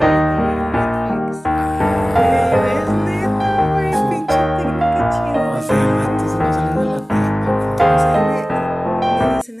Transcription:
0.01 D#2 D#3 D#4 D#5
0.37 D#3 G3 A#3
0.74 A#1 A#2
1.09 D#3 G3 A#3
1.45 D#2 D#3
1.80 G1 G2
2.15 F1 F2 A#4 F5
2.52 G1 G2 G#4 C5 D#5
2.87 G#1 G#2
3.23 D#3 G#3 C4
3.40 G5
3.58 D#2 D#3
3.93 D#3 G#3 C4 G#5
4.28 D#2 D#3 C#5 D#5 G5
4.64 D#3 A#3 C#4
4.81 F5
4.99 A#1 A#2
5.34 D#3 A#3 C#4 D#5
5.69 G#1 G#2 D#4 G#4 C5
6.05 D#3 G#3 C4
6.40 D#2 D#3
6.75 D#3 G#3 C4
7.10 G#1 G#2
7.46 D#3 G#3 C4
7.80 D#2 D#3 G#4 C5 F5
8.14 D#3 G#3 C4 A4 C5 D#5
8.49 F1 F2
8.85 F3 A3 C4
9.02 G5
9.20 C2 C3

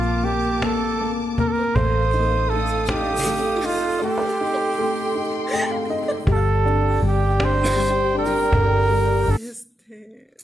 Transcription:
Already playing: A#1 A#3 F4 A5 D6
0.23 A#3 G4
0.62 A#3 A4, cajon slap
1.00 A#3, cajon slap
1.38 A#3 A#4, cajon bass
1.48 A4
1.52 A#4
1.75 A1 A3 A4 C5 F5 D#6, cajon bass
2.14 D#4
2.49 A3 A4
2.89 D#4 G4, cajon slap
3.26 A3, cajon slap
3.64 D#4 F4, cajon slap
4.02 A3 G4 G5 C6
4.41 D#4
4.79 A3
5.15 D#4
5.53 A3 G5
5.71 F5
5.90 D#4 D#5
6.26 G1 G3 G4 D5 G5, cajon bass
6.33 A4
6.65 D4
7.02 G1 G3, cajon slap
7.08 G4
7.40 D4, cajon slap
7.44 C5
7.76 G3
8.14 D4, cajon slap
8.19 A#4
8.52 G1 D3, cajon bass
8.90 G3
9.28 G1 D4 A4

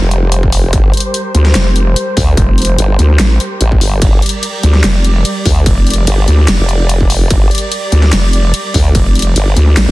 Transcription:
Already playing: G3 G4 A#4 C5
0.02 F1
0.11 closed hi-hat
0.32 closed hi-hat
0.43 kick
0.52 open hi-hat
0.73 G1, kick, closed hi-hat
0.94 closed hi-hat
0.97 closed hi-hat
1.00 closed hi-hat
1.14 closed hi-hat
1.35 D2, closed hi-hat
1.46 snare
1.55 F1, snare, closed hi-hat
1.76 closed hi-hat
1.96 closed hi-hat
2.17 D2, kick, open hi-hat
2.37 F1, kick, closed hi-hat
2.58 closed hi-hat
2.62 closed hi-hat
2.65 closed hi-hat
2.78 G1, closed hi-hat
2.99 D2, closed hi-hat
3.20 A1, snare, closed hi-hat
3.40 closed hi-hat
3.61 A1, closed hi-hat
3.72 kick
3.81 G1, open hi-hat
4.02 G1 D5, kick, closed hi-hat, ride
4.22 closed hi-hat
4.26 closed hi-hat
4.29 closed hi-hat
4.43 closed hi-hat, ride
4.63 D2, closed hi-hat
4.75 snare
4.84 F1, snare, closed hi-hat, ride
5.04 closed hi-hat
5.25 closed hi-hat, ride
5.46 D2, kick, open hi-hat
5.66 F1, kick, closed hi-hat, ride
5.87 closed hi-hat
5.90 closed hi-hat
5.94 closed hi-hat
6.07 G1, closed hi-hat, ride
6.28 D2, closed hi-hat
6.48 F1, snare, closed hi-hat, ride
6.60 F1
6.69 closed hi-hat
6.89 closed hi-hat, ride
7.01 kick
7.10 open hi-hat
7.31 G1, kick, closed hi-hat, ride
7.51 closed hi-hat
7.55 closed hi-hat
7.58 closed hi-hat
7.72 closed hi-hat, ride
7.92 D2, closed hi-hat
8.03 snare
8.13 F1, snare, closed hi-hat, ride
8.33 closed hi-hat
8.54 closed hi-hat, ride
8.74 D2, kick, open hi-hat
8.95 F1, kick, closed hi-hat, ride
9.15 closed hi-hat
9.19 closed hi-hat
9.22 closed hi-hat
9.36 G1, closed hi-hat, ride
9.57 D2, closed hi-hat
9.77 A1, snare, closed hi-hat, ride

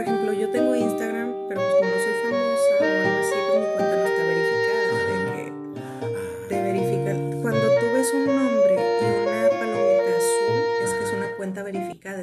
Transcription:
0.06 D#3 G4
0.56 D#4
0.80 G3 G4
1.55 A#2 C#5
1.82 A#4
2.31 G3 C#5
2.80 D#4 A#4
3.04 D#3 G4
3.31 C#5
3.57 D#5
3.79 G3 G4
4.07 A#4
4.53 A#2
5.26 D3
5.76 C3
6.01 A#2 A#4
6.52 F4
6.76 F3 A#4
7.52 A#2 C#5
7.78 A#4
8.26 F3 C#5
8.76 F4 A#4
9.01 A#2 F4
9.26 C#5
9.50 F4 C#5
9.74 F3 A#4
10.00 A#4
10.47 A#2
11.24 F3
11.74 F4

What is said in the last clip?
ejemplo, yo tengo Instagram, pero pues como no soy famosa o algo así, pues mi cuenta no está verificada, de que Ah. te verifica. Cuando tú ves un nombre y una palomita azul, es que es una cuenta verificada,